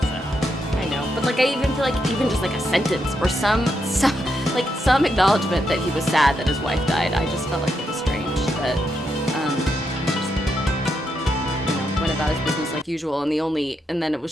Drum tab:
CC |----------------|----------------|x---------------|----------------|
HH |o-o-o-o-o-o-o-o-|o-o-o-o-o-o-o-o-|--o-o-o-o-o-o-o-|o-o-o-o-o-o-o-o-|
SD |----o-------oo--|----o-------oo--|----o-------oo--|----o-------oo--|
BD |o--o---o--------|o--o---o------o-|o--o---o--------|o--o---o------o-|

CC |----------------|----------------|x-x-x-x-x-x-x-x-|x-x-x-x-x-x-x-x-|
HH |o-o-o-o-o-o-o-o-|o-o-o-o-o-o-o---|----------------|----------------|
SD |----o-------oo--|----o-------oooo|--o-o-------o--o|--o-o-------o---|
BD |o--o---o--------|o--o---o--------|o------oo-o-----|o------oo-o-----|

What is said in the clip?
so. I know, but like I even feel like even just like a sentence or some, some like some acknowledgement that he was sad that his wife died. I just felt like it was strange that um, he just you know went about his business like usual, and the only and then it was